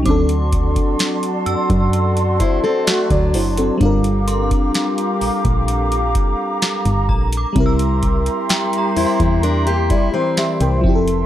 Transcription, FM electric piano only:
\new Staff \with { instrumentName = "FM electric piano" } { \time 4/4 \key c \mixolydian \tempo 4 = 64 << { r2. r16 <fis' d''>16 <e' c''>16 <c' a'>16~ | <c' a'>16 r2. r8. | r2 r8 d''16 <e' c''>16 <g' e''>16 <bes' g''>8 r16 | } \\ { <fis c' d' a'>1 | <g d' f' bes'>1 | <g c' e' bes'>2.~ <g c' e' bes'>8 <f c' e' g' a'>8 | } >> }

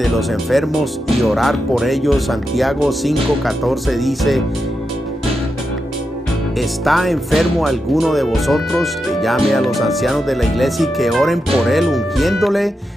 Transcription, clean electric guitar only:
\new Staff \with { instrumentName = "Clean electric guitar" } { \time 12/8 \key a \mixolydian \tempo 4. = 58 <a, g cis' e'>8 r4 <g cis' e'>8 <a, g cis' e'>8 r8 <a, g cis' e'>8 r4 <g cis' e'>8 r4 | <a, g cis' e'>8 r4 <g cis' e'>8 <a, g cis' e'>8 r8 <a, g cis' e'>8 r4 <g cis' e'>8 r4 | <e b d' gis'>8 r4 <b d' gis'>8 <e b d' gis'>8 r8 <e b d' gis'>8 r4 <b d' gis'>8 r4 | }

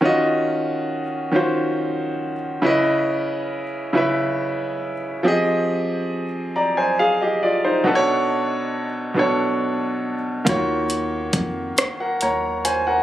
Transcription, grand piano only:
\new Staff \with { instrumentName = "Grand piano" } { \time 6/8 \key f \phrygian \tempo 4. = 46 << { r2. | r2. | r4. <d'' bes''>16 <c'' aes''>16 <aes' f''>16 <g' ees''>16 <f' d''>16 <ees' c''>16~ | <ees' c''>16 r2 r8. |
r4. r16 <bes' ges''>16 <des'' bes''>8 <c'' aes''>16 <bes' ges''>16 | } \\ { <ees des' f' ges' ees''>4 r8 <ees des' f' ges' c''>4 r8 | <des des' fes' ces'' ees''>4 r8 <des des' fes' ces'' fes''>4 r8 | <f c' g' aes' ees''>4 r2 | <b, b d' a' b' cis''>4 r8 <b, b d' a' cis''>4 r8 |
<ees bes f' ges' des''>4 r2 | } >> }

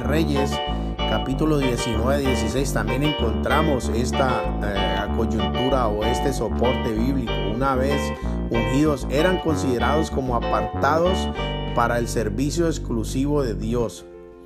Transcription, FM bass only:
\new Staff \with { instrumentName = "FM bass" } { \clef bass \time 4/4 \key g \minor \tempo 4 = 191 d,2 a,,4 a,,4 | g,,2 d,4 d,4 | g,,2 d,4 d,4 | d,2 a,,4 a,,4 |
d,2 a,,4 c,8 a,,8 | g,,16 r16 d,4. bes,,4 g,,4 | g,,16 r16 d,4. bes,,4 g,,4 | d,16 r16 a,,4. fis,4 d,4 |
d,16 r16 a,,4. fis,4 d,4 | g,,1~ | g,,1 | }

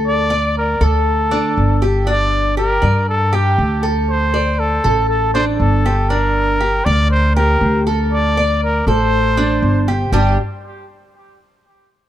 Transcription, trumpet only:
\new Staff \with { instrumentName = "Trumpet" } { \time 4/4 \key g \minor \tempo 4 = 119 d''4 bes'8 a'2 r8 | d''4 bes'4 a'8 g'4 r8 | c''4 a'4 a'8 c''8 a'4 | bes'4. d''8 c''8 bes'4 r8 |
d''4 bes'8 c''2 r8 | g'8 r2. r8 | }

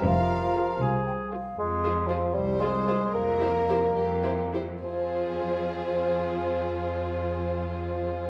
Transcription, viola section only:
\new Staff \with { instrumentName = "Viola section" } { \time 6/8 \key f \minor \tempo 4. = 71 r4 <f' aes'>8 r4 <f' aes'>8 | r8 <f' aes'>8 <f' aes'>8 r8 <f' aes'>8 <f' aes'>8 | r8 <e' g'>8 <e' g'>8 r8 <e' g'>8 <e' g'>8 | f'2.~ |
f'2. | }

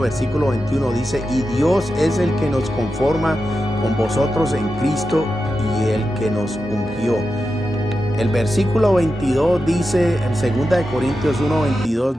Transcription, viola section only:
\new Staff \with { instrumentName = "Viola section" } { \time 4/4 \key gis \minor \tempo 4 = 81 << { fis'4 gis'2. | fis'1~ | fis'4 gis'2. | fis'2.~ fis'8 r8 | } \\ { cis'4 b2. | cis'1 | b1 | cis'2.~ cis'8 r8 | } >> }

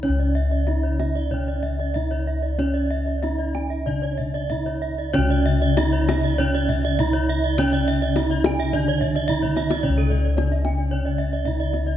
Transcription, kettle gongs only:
<<
  \new Staff \with { instrumentName = "Kettle gongs" } { \time 4/4 \tempo 4 = 98 << { r4 d'8 r4. d'8 r8 | r4 d'8 r4. d'8 r8 | r4 d'8 r4. d'8 r8 | r4 d'8 r4. d'8 r8 |
r4 d'8 r4. d'8 r8 | } \\ { cis'2. r4 | cis'2. r4 | cis'2. r4 | cis'2. r4 |
cis'2. r4 | } >> }
  \new Staff \with { instrumentName = "Kettle gongs" } { \clef bass \time 4/4 << { cis4 r2. | r2 cis2~ | cis4 r2. | r2 cis2~ |
cis4 r2. | } \\ { cis,1~ | cis,2 r2 | cis,1~ | cis,2 r2 |
cis,1 | } >> }
>>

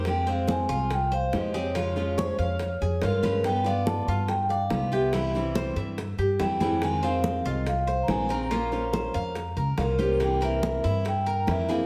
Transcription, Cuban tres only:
\new Staff \with { instrumentName = "Cuban tres" } { \time 4/4 \key f \minor \tempo 4 = 142 r8 c''4 f'4 c''4 aes'8 | f'4 des''8 f''4 aes'8 f''8 b'8~ | b'8 d''4 f'4 d''4 g'8 | e'4 c''8 e''4 g'8 e''8 aes'8~ |
aes'8 c''4 f'4 c''4 bes'8 | f'4 c''8 f''4 bes'8 f''8 g'8~ | g'8 bes'4 e'4 bes'4 aes'8 | }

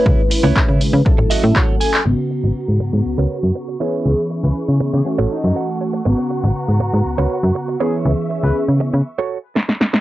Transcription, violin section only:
\new Staff \with { instrumentName = "Violin section" } { \time 4/4 \key gis \phrygian \tempo 4 = 120 << { r1 | cis'''1~ | cis'''1~ | cis'''1~ |
cis'''2 r2 | } \\ { r1 | <fis'' ais''>2.~ <fis'' ais''>8 e'8~ | e'2 <a' fis''>2 | ais''2.~ ais''8 e''8~ |
e''2 r2 | } >> }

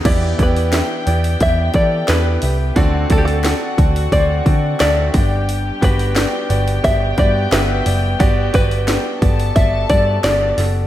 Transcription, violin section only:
\new Staff \with { instrumentName = "Violin section" } { \time 4/4 \key g \major \tempo 4 = 88 <g' g''>1 | <fis' fis''>2.~ <fis' fis''>8 <g' g''>8~ | <g' g''>1~ | <g' g''>4. <a' a''>2 r8 | }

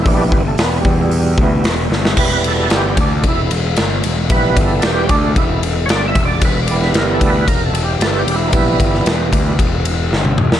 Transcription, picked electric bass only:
\new Staff \with { instrumentName = "Picked electric bass" } { \clef bass \time 4/4 \key e \minor \tempo 4 = 113 ais,,8 g,,8 e,,8 e,4 d,8 e,,8 g,,8 | e,,4 g,,8 d,8 e,,8 e,,8 g,,8 e,,8 | ais,,8 g,,8 e,,8 d,8 e,,4 g,,8 e,,8 | e,,4 g,,8 d,8 e,,8 e,,8 g,,8 e,,8 |
ais,,8 g,,8 e,,8 d,8 e,,4 g,,8 e,,8 | }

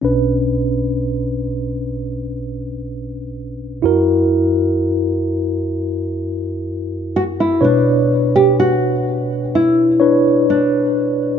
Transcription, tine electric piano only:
<<
  \new Staff \with { instrumentName = "Tine electric piano" } { \time 4/4 \key b \minor \tempo 4 = 63 <cis' d' b'>1 | <e' fis' ais'>1 | <d' b' cis''>2 r8 <d' b' cis''>4. | }
  \new Staff \with { instrumentName = "Tine electric piano" } { \clef bass \time 4/4 \key b \minor <b,, b,>1 | fis,1 | b,4. r2 r8 | }
>>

